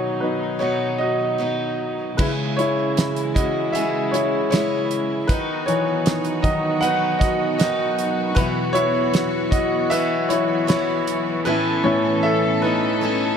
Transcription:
0.00 0.60 B2 medium
0.00 2.16 B2 medium
0.00 2.16 D#3 medium
0.00 0.58 F#3 medium
0.00 2.16 F#3 medium
0.00 0.59 B3 medium
0.00 0.60 D#4 medium
0.00 2.16 D#4 medium
0.00 0.61 F#4 medium
0.00 0.62 F#4 medium
0.00 0.59 C#5 medium
0.00 0.98 D#5 medium
0.20 2.15 B2 soft
0.20 2.15 F#3 soft
0.20 0.58 D#4 soft
0.20 0.61 B4 medium
0.59 1.37 F#3 soft
0.59 1.38 B3 soft
0.59 1.39 D#4 soft
0.59 0.98 F#4 medium
0.59 1.40 F#4 medium
0.59 1.01 C#5 medium
0.98 1.76 F#4 soft
0.98 1.75 D#5 medium
1.38 2.18 F#3 soft
1.38 2.19 B3 soft
1.38 2.19 D#4 soft
1.38 2.20 F#4 soft
2.17 3.36 C#3 medium
2.17 2.71 C#3 soft
2.17 5.26 C#3 medium
2.17 3.36 E3 medium
2.17 5.26 E3 medium
2.17 2.71 G#3 soft
2.17 5.26 G#3 medium
2.17 3.36 G#3 medium
2.17 3.35 C#4 medium
2.17 5.26 E4 medium
2.17 2.28 E4 medium
2.17 3.34 E4 medium
2.17 2.26 B4 medium
2.17 kick loud
2.17 crash medium
2.57 3.33 E4 medium
2.57 3.31 C#5 medium
2.57 closed hi-hat medium
2.97 snare medium
2.97 closed hi-hat medium
3.16 closed hi-hat soft
3.34 3.73 G#3 soft
3.34 3.74 C#4 soft
3.34 3.74 E4 soft
3.34 3.45 F#4 medium
3.34 3.43 D#5 medium
3.34 kick medium
3.34 closed hi-hat medium
3.72 4.49 E3 medium
3.72 4.51 G#3 medium
3.72 4.52 C#4 medium
3.72 4.11 G#4 medium
3.72 4.14 E5 medium
3.72 closed hi-hat medium
3.77 4.53 E4 medium
4.11 4.49 E4 medium
4.11 4.48 C#5 medium
4.11 closed hi-hat medium
4.50 5.27 E3 soft
4.50 5.29 G#3 medium
4.50 5.30 C#4 medium
4.50 5.06 E4 medium
4.50 5.30 E4 medium
4.50 5.05 C#5 medium
4.50 snare medium
4.50 closed hi-hat medium
4.91 closed hi-hat medium
5.27 6.80 D#3 medium
5.27 11.42 F#3 medium
5.27 6.82 B3 medium
5.27 13.36 B3 medium
5.27 5.65 D#4 medium
5.27 8.34 D#4 medium
5.27 6.82 D#4 medium
5.27 11.42 F#4 medium
5.27 5.68 B4 medium
5.27 kick loud
5.27 closed hi-hat medium
5.32 6.84 F#4 medium
5.66 6.40 E3 medium
5.66 6.39 C#5 medium
5.66 closed hi-hat medium
6.06 snare loud
6.06 closed hi-hat medium
6.25 closed hi-hat soft
6.42 8.32 D#3 soft
6.42 8.32 F#3 soft
6.42 8.32 D#4 medium
6.42 6.80 F#4 medium
6.42 6.79 D#5 medium
6.42 kick medium
6.42 closed hi-hat medium
6.81 7.57 D#3 medium
6.81 7.59 B3 medium
6.81 7.59 D#4 medium
6.81 7.61 F#4 medium
6.81 7.19 B4 medium
6.81 7.21 F#5 loud
6.81 closed hi-hat medium
7.19 7.30 F#4 medium
7.19 7.28 D#5 medium
7.19 kick medium
7.19 snare soft
7.19 closed hi-hat medium
7.58 8.36 D#3 medium
7.58 8.37 B3 medium
7.58 8.37 D#4 medium
7.58 8.13 F#4 medium
7.58 8.38 F#4 medium
7.58 8.13 D#5 medium
7.58 snare loud
7.58 closed hi-hat medium
7.99 closed hi-hat medium
8.35 9.90 E2 medium
8.35 9.90 B2 medium
8.35 9.48 E3 medium
8.35 13.36 E3 medium
8.35 9.89 E3 medium
8.35 9.48 F#3 soft
8.35 9.48 B3 medium
8.35 9.91 B3 medium
8.35 8.45 E4 medium
8.35 8.44 B4 medium
8.35 kick loud
8.35 closed hi-hat medium
8.39 9.92 E4 medium
8.39 9.92 F#4 medium
8.73 9.48 E4 medium
8.73 9.53 C#5 loud
8.73 closed hi-hat medium
9.14 snare loud
9.14 closed hi-hat medium
9.51 9.88 F#4 medium
9.51 9.87 D#5 medium
9.51 kick medium
9.51 closed hi-hat medium
9.90 10.67 E3 medium
9.90 10.68 B3 medium
9.90 10.69 E4 medium
9.90 10.69 F#4 medium
9.90 10.27 B4 medium
9.90 10.30 E5 loud
9.90 closed hi-hat medium
10.29 10.66 E4 medium
10.29 10.66 C#5 medium
10.29 closed hi-hat medium
10.67 11.45 E3 medium
10.67 11.46 B3 medium
10.67 11.23 E4 medium
10.67 11.46 E4 medium
10.67 11.47 F#4 medium
10.67 11.22 C#5 medium
10.67 snare loud
10.67 closed hi-hat medium
11.07 closed hi-hat medium
11.45 12.62 A2 medium
11.45 13.01 E3 medium
11.45 12.65 B3 medium
11.45 13.36 C#4 medium
11.45 12.63 C#4 medium
11.45 11.82 E4 medium
11.45 12.62 E4 medium
11.45 13.36 A4 medium
11.45 11.81 B4 medium
11.84 12.36 A2 medium
11.84 12.36 E3 medium
11.84 12.37 C#4 medium
11.84 12.21 E4 medium
11.84 12.24 C#5 medium
12.23 12.33 A4 medium
12.23 12.32 E5 loud
12.62 13.01 B3 soft
12.62 13.02 C#4 soft
12.62 13.36 D#4 medium
12.62 13.01 E4 medium
12.62 13.36 B4 medium
13.01 13.36 E3 medium
13.01 13.36 B3 medium
13.01 13.36 C#4 medium
13.01 13.36 E4 medium

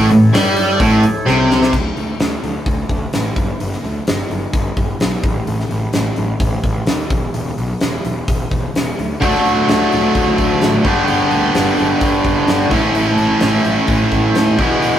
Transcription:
0.00 1.70 E4 medium
0.00 1.70 A4 medium
0.00 1.70 C#5 medium
0.11 0.33 A1 medium
0.11 0.30 A2 medium
0.11 open hi-hat medium
0.33 0.77 G2 medium
0.33 0.79 G3 medium
0.33 snare loud
0.33 open hi-hat medium
0.56 open hi-hat medium
0.79 1.02 A1 medium
0.79 1.02 A2 loud
0.79 kick loud
0.79 open hi-hat medium
1.03 open hi-hat medium
1.26 1.74 C2 medium
1.26 1.72 C3 loud
1.26 snare medium
1.50 snare medium
1.62 snare medium
1.73 1.88 D2 medium
1.73 kick medium
1.73 crash medium
1.97 2.11 D2 medium
1.97 open hi-hat soft
2.19 2.34 D2 medium
2.19 snare loud
2.19 open hi-hat medium
2.43 2.57 D2 medium
2.43 open hi-hat soft
2.66 2.81 D2 medium
2.66 kick medium
2.66 open hi-hat medium
2.89 3.04 D2 medium
2.89 kick medium
2.89 open hi-hat soft
3.13 3.28 A1 medium
3.13 snare medium
3.13 open hi-hat medium
3.36 3.51 G1 medium
3.36 kick medium
3.36 open hi-hat soft
3.60 3.74 G1 medium
3.60 open hi-hat medium
3.73 snare soft
3.84 3.98 D2 medium
3.84 open hi-hat soft
4.07 4.22 G1 medium
4.07 snare medium
4.07 open hi-hat medium
4.30 4.44 G1 medium
4.30 open hi-hat soft
4.53 4.68 G1 medium
4.53 kick medium
4.53 open hi-hat medium
4.77 4.91 G1 medium
4.77 kick medium
4.77 open hi-hat soft
5.00 5.15 B1 medium
5.00 snare medium
5.00 open hi-hat medium
5.24 5.38 A1 medium
5.24 kick medium
5.24 open hi-hat soft
5.47 5.61 A1 medium
5.47 open hi-hat medium
5.60 snare soft
5.71 5.85 A1 medium
5.71 open hi-hat soft
5.93 6.08 A1 medium
5.93 snare loud
5.93 open hi-hat medium
6.16 6.32 A1 medium
6.16 open hi-hat soft
6.40 6.55 A1 medium
6.40 kick medium
6.40 open hi-hat medium
6.64 6.78 A1 medium
6.64 kick medium
6.64 open hi-hat soft
6.87 7.01 D#2 medium
6.87 snare loud
6.87 open hi-hat medium
7.10 7.25 E1 medium
7.10 kick medium
7.10 open hi-hat soft
7.34 7.49 E1 medium
7.34 open hi-hat medium
7.57 7.71 B1 medium
7.57 open hi-hat soft
7.81 7.95 E1 medium
7.81 snare medium
7.81 open hi-hat medium
8.05 8.19 E1 medium
8.05 open hi-hat soft
8.28 8.43 E1 medium
8.28 kick loud
8.28 open hi-hat medium
8.51 8.66 E1 medium
8.51 kick medium
8.51 open hi-hat soft
8.75 8.89 E1 medium
8.75 snare medium
8.75 open hi-hat medium
8.99 9.13 D2 medium
8.99 open hi-hat soft
9.20 9.36 D2 medium
9.20 10.83 D3 medium
9.20 10.83 F#3 medium
9.20 10.84 A3 medium
9.20 10.84 D4 medium
9.20 10.84 F#4 medium
9.20 kick medium
9.20 open hi-hat medium
9.34 snare soft
9.46 9.60 D2 medium
9.46 open hi-hat soft
9.69 9.83 D2 medium
9.69 snare loud
9.69 open hi-hat medium
9.92 10.07 D2 medium
9.92 open hi-hat soft
10.15 10.29 D2 medium
10.15 kick medium
10.15 open hi-hat medium
10.38 10.53 D2 medium
10.38 kick medium
10.38 open hi-hat soft
10.61 10.77 A1 medium
10.61 snare medium
10.61 open hi-hat medium
10.84 10.99 G1 medium
10.84 12.46 G2 medium
10.84 12.47 D3 medium
10.84 12.47 G3 medium
10.84 12.47 B3 medium
10.84 12.48 D4 medium
10.84 12.48 G4 medium
10.84 kick medium
10.84 open hi-hat soft
11.08 11.23 G1 medium
11.08 open hi-hat medium
11.31 11.46 D2 medium
11.31 open hi-hat soft
11.55 11.70 G1 medium
11.55 snare loud
11.55 open hi-hat medium
11.78 11.92 G1 medium
11.78 open hi-hat soft
12.01 12.16 G1 medium
12.01 kick loud
12.01 open hi-hat medium
12.24 12.39 G1 medium
12.24 kick medium
12.24 open hi-hat soft
12.47 12.62 G1 medium
12.47 12.70 G2 medium
12.47 12.70 D3 medium
12.47 12.71 G3 medium
12.47 12.71 B3 medium
12.47 12.71 D4 medium
12.47 12.71 G4 medium
12.47 snare medium
12.47 open hi-hat medium
12.70 12.86 A1 medium
12.70 14.33 A2 medium
12.70 14.35 E3 medium
12.70 14.34 A3 medium
12.70 14.34 C#4 medium
12.70 14.61 E4 medium
12.70 14.35 A4 medium
12.70 kick medium
12.70 open hi-hat soft
12.94 13.09 A1 medium
12.94 open hi-hat medium
13.18 13.32 A1 medium
13.18 open hi-hat soft
13.40 13.56 A1 medium
13.40 snare loud
13.40 open hi-hat medium
13.65 13.79 A1 medium
13.65 open hi-hat soft
13.88 14.02 A1 medium
13.88 kick medium
13.88 open hi-hat medium
14.11 14.26 A1 medium
14.11 kick medium
14.11 open hi-hat soft
14.34 14.50 D#2 medium
14.34 14.57 A2 medium
14.34 14.58 E3 medium
14.34 14.58 A3 medium
14.34 14.58 C#4 medium
14.34 14.58 A4 medium
14.34 snare loud
14.34 open hi-hat medium
14.57 14.73 E1 medium
14.57 14.98 E2 medium
14.57 14.98 B2 medium
14.57 14.98 E3 medium
14.57 14.98 G#3 medium
14.57 14.98 B3 medium
14.57 14.98 E4 loud
14.57 14.98 G#4 medium
14.57 kick medium
14.57 open hi-hat soft
14.82 14.97 E1 medium
14.82 open hi-hat medium

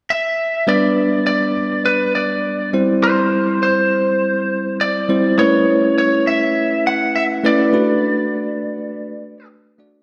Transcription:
0.10 0.70 E5 medium
0.67 1.55 G3 medium
0.67 1.55 B3 medium
0.67 1.55 D4 medium
0.67 1.55 B4 medium
0.67 1.25 D5 medium
1.27 1.85 D5 medium
1.86 2.13 B4 medium
2.15 2.70 D5 medium
2.73 3.68 G3 medium
2.73 3.68 C4 medium
2.73 3.68 E4 medium
2.73 3.69 C5 medium
3.03 3.62 C5 medium
3.63 4.76 C5 medium
4.81 5.38 D5 medium
5.09 5.31 G3 medium
5.09 5.32 C4 medium
5.09 5.32 E4 medium
5.09 5.32 C5 medium
5.38 6.26 A3 medium
5.38 6.26 C#4 medium
5.38 6.26 E4 medium
5.38 6.26 B4 medium
5.38 5.97 C#5 medium
5.98 6.25 C#5 medium
6.27 6.87 E5 medium
6.87 7.15 F#5 medium
7.16 7.23 E5 medium
7.44 7.66 A3 medium
7.44 7.67 C#4 medium
7.44 7.67 E4 medium
7.44 7.67 B4 medium
7.44 9.47 D5 medium
7.73 8.61 A3 medium
7.73 8.61 D4 medium
7.73 8.61 F#4 medium
7.73 8.61 B4 medium
9.79 10.02 A3 medium
9.79 10.02 D4 medium
9.79 10.02 F#4 medium
9.79 10.02 D5 medium

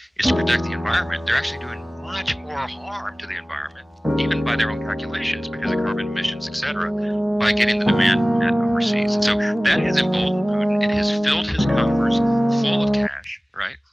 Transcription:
0.25 4.05 E2 soft
0.25 4.06 E3 soft
0.25 4.06 F#3 soft
0.29 4.07 D#4 soft
0.29 4.07 G#4 soft
4.05 7.84 D#2 soft
4.05 7.85 D#3 soft
4.05 7.85 G#3 soft
4.05 7.86 C#4 soft
4.09 5.67 A#4 soft
5.65 7.85 F#3 soft
5.65 7.86 A#3 soft
5.65 7.87 D#4 soft
5.65 7.86 A#4 soft
6.68 7.94 G#3 medium
7.86 11.64 G#2 medium
7.86 11.65 B2 medium
7.86 9.73 D#3 soft
7.86 11.65 F#3 medium
7.86 11.65 A#4 medium
7.92 8.88 A#3 medium
8.87 9.56 G#3 medium
9.55 9.62 A#3 medium
9.61 9.70 G#3 medium
9.68 9.75 F#3 medium
9.73 11.64 D#3 soft
9.73 9.82 E3 medium
9.73 9.75 G#3 medium
9.73 11.65 A#3 soft
9.78 10.45 F#3 medium
9.78 11.66 G#4 soft
10.44 11.49 G#3 medium
11.58 13.07 C#2 medium
11.58 13.07 C#3 soft
11.64 13.07 E3 soft
11.64 13.07 D#4 soft
11.69 12.66 A#3 medium
11.69 13.07 C#5 medium
12.65 13.07 G#3 medium

